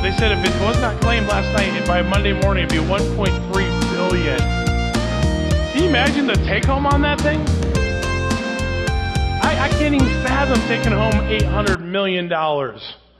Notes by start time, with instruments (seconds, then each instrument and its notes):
Already playing: fretless electric bass F1, distorted electric guitar F3 C4 F4, fm electric piano G3 C4 F4 A4, analog synth pad G3 A3 F4, lead electric guitar G5, synth bell G6
0.17 fretless electric bass F1, fm electric piano G3 C4 F4 A4, lead electric guitar G5, synth bell G6, kick, closed hi-hat
0.46 fretless electric bass F1, lead electric guitar D#5, synth bell D#6, snare, clap, closed hi-hat, tambourine
0.74 fretless electric bass B1, lead electric guitar D5, synth bell D6, kick, open hi-hat
1.01 fretless electric bass C2, distorted electric guitar C3 G3, analog synth pad C3 D#4, fm electric piano G3 C4 D#4 C5, lead electric guitar C5, synth bell C6, kick, closed hi-hat
1.05 distorted electric guitar C4
1.30 fretless electric bass C2, clap, closed hi-hat
1.58 snare, clap, closed hi-hat, tambourine
1.86 fretless electric bass C2, closed hi-hat
2.14 fretless electric bass C2, distorted electric guitar C3 G3 C4, kick, closed hi-hat
2.42 fretless electric bass C2, kick, closed hi-hat
2.70 fretless electric bass C2, snare, clap, closed hi-hat, tambourine
2.97 fretless electric bass A#1, distorted electric guitar A#2 F3 A#3, fm electric piano F3 A#3 D4 A#4, analog synth pad F3 A#3 D4, open hi-hat
3.26 lead electric guitar A#4, synth bell A#5, kick, closed hi-hat
3.54 fretless electric bass A#1, lead electric guitar A#4, synth bell A#5, clap, closed hi-hat
3.82 snare, clap, closed hi-hat, tambourine
4.10 fretless electric bass A#1, closed hi-hat
4.38 fretless electric bass A#1, distorted electric guitar A#2 F3 A#3, lead electric guitar F5, synth bell F6, kick, closed hi-hat
4.67 fretless electric bass A#1, lead electric guitar F5, synth bell F6, kick, closed hi-hat
4.94 fretless electric bass A#1, lead electric guitar D#5, synth bell D#6, snare, clap, closed hi-hat, tambourine
5.21 fretless electric bass D#2, analog synth pad F3 G3 D#4, fm electric piano G3 D#4 F4 A#4, distorted electric guitar A#3 D#4, kick, open hi-hat
5.50 distorted electric guitar D#3 A#3 D#4, lead electric guitar D#5, synth bell D#6, kick, closed hi-hat
5.78 fretless electric bass D#2, clap, closed hi-hat
5.89 lead electric guitar D5, synth bell D6
6.07 snare, clap, closed hi-hat, tambourine
6.35 fretless electric bass D#2, kick, closed hi-hat
6.62 fretless electric bass D#2, distorted electric guitar D#3 A#3 D#4, kick, closed hi-hat
6.90 fretless electric bass D#2, fm electric piano G3 D#4 F4 A#4, kick, closed hi-hat
7.19 fretless electric bass D#2, snare, clap, closed hi-hat
7.35 high tom
7.47 fretless electric bass E2, mid tom, open hi-hat
7.63 floor tom
7.74 fretless electric bass F1, distorted electric guitar F3 C4 F4, fm electric piano G3 C4 F4 A4, analog synth pad A3 F4, lead electric guitar C5, synth bell C6, kick, closed hi-hat
8.03 fretless electric bass F1, lead electric guitar C5, synth bell C6, clap, closed hi-hat
8.31 snare, clap, closed hi-hat, tambourine
8.59 fretless electric bass F1, closed hi-hat
8.86 fretless electric bass F1, distorted electric guitar F3 C4 F4, lead electric guitar G5, synth bell G6, kick, closed hi-hat
9.15 fretless electric bass F1, lead electric guitar G5, synth bell G6, kick, closed hi-hat
9.43 fretless electric bass F1, lead electric guitar D#5, synth bell D#6, snare, clap, closed hi-hat, tambourine
9.70 fretless electric bass B1, lead electric guitar D5, synth bell D6, kick, open hi-hat
9.98 fretless electric bass C2, distorted electric guitar C3 G3 C4, analog synth pad C3 G3 D#4, fm electric piano G3 C4 D#4 C5, lead electric guitar C5, synth bell C6, kick, closed hi-hat
10.27 fretless electric bass C2, clap, closed hi-hat
10.55 snare, clap, closed hi-hat, tambourine
10.83 fretless electric bass C2, closed hi-hat
11.11 fretless electric bass C2, distorted electric guitar C3 G3 C4, kick, closed hi-hat
11.40 fretless electric bass C2, kick, closed hi-hat
11.67 fretless electric bass C2, snare, clap, closed hi-hat, tambourine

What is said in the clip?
They said if it was not claimed last night, by Monday morning it'd be 1.3 billion. Can you imagine the take home on that thing? I, I can't even fathom taking home $800 million